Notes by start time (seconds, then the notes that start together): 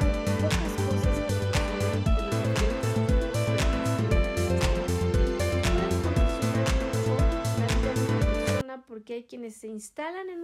Already playing: G2 A3 D4 G4 A4 B4 B5
0.01 G1 G3 D5 G5, kick, closed hi-hat
0.14 D4, closed hi-hat
0.26 G2 G3 A3 D4 G4 B4, open hi-hat
0.39 G2 G3, closed hi-hat
0.52 G1 F3, kick, clap, closed hi-hat
0.65 G2 G3 A3 D4 G4 B4, closed hi-hat
0.78 G2 D4 G4, open hi-hat
0.91 G2 G3, closed hi-hat
1.03 G1 G2 G3 A3 D4 G4 B4 D5, kick, closed hi-hat
1.16 D4, closed hi-hat
1.29 G2 G3 B4, open hi-hat
1.42 G2 G3, closed hi-hat
1.55 G1 G2 G3 A3 D4 G4 B4 D5, kick, clap, closed hi-hat
1.68 G3, closed hi-hat
1.80 G2 A2 G3 A3 D4 G4 B4, open hi-hat
1.93 G2 D4, closed hi-hat
2.06 A1 A3 C4 E5, kick, closed hi-hat
2.19 E4, closed hi-hat
2.32 A2 A3 C4 E4 B4, open hi-hat
2.45 A2 A3 C5, closed hi-hat
2.57 A1 G3, kick, clap, closed hi-hat
2.70 A2 A3 C4 E4 B4, closed hi-hat
2.83 A2 E4 A4, open hi-hat
2.96 A2 A3, closed hi-hat
3.09 A1 A2 A3 C4 E4 B4, kick, closed hi-hat
3.21 E4, closed hi-hat
3.34 A2 A3 D5, open hi-hat
3.47 A2 A3 C4 E4 B4, closed hi-hat
3.60 A1 A3 E5, kick, clap, closed hi-hat
3.73 A2 A3 C4 E4 B4, closed hi-hat
3.86 A2, open hi-hat
3.98 A2 G3 C4 E4 F4 A4, closed hi-hat
4.11 F1 F3 F4 A4 D5 G5 C6, kick, closed hi-hat
4.24 C4, closed hi-hat
4.37 F2 F3 G3 C4 F4 A4, open hi-hat
4.50 F2 F3 C5, closed hi-hat
4.63 F1 E3, kick, clap, closed hi-hat
4.75 F3 G3 C4 F4 A4, closed hi-hat
4.88 F2 C4 A4, open hi-hat
5.01 F2 F3, closed hi-hat
5.14 F1 F3 G3 C4 F4 A4 B4, kick, closed hi-hat
5.27 C4, closed hi-hat
5.39 F2 F3 D5, open hi-hat
5.52 F2 F3 G3 C4 F4 A4, closed hi-hat
5.65 F1 F3 E5, kick, clap, closed hi-hat
5.78 F3 G3 C4 F4 A4, closed hi-hat
5.91 F2 F3, open hi-hat
6.03 F2 A2 A3 C4 E4 B4, closed hi-hat
6.16 A1 A3 C4 E5 B5, kick, closed hi-hat
6.29 E4, closed hi-hat
6.42 A2 A3 C4 E4 B4, open hi-hat
6.55 A2 A3 C5, closed hi-hat
6.68 A1 G3, kick, clap, closed hi-hat
6.80 A2 A3 C4 E4 B4, closed hi-hat
6.93 A2 E4 A4, open hi-hat
7.06 A2 A3, closed hi-hat
7.19 A1 A2 A3 C4 E4 B4 E5, kick, closed hi-hat
7.32 E4, closed hi-hat
7.45 A2 A3, open hi-hat
7.57 A2 A3 C4 E4 B4, closed hi-hat
7.70 A1 A3, kick, clap, closed hi-hat
7.83 A2 A3 C4 E4 B4, closed hi-hat
7.96 A2 A3 A4, open hi-hat
8.09 G2 A2 A3 D4 E4 G4 B4, closed hi-hat
8.21 G1 G3 D5 G5, kick, closed hi-hat
8.34 D4, closed hi-hat
8.47 G2 G3 A3 D4 G4 B4, clap, open hi-hat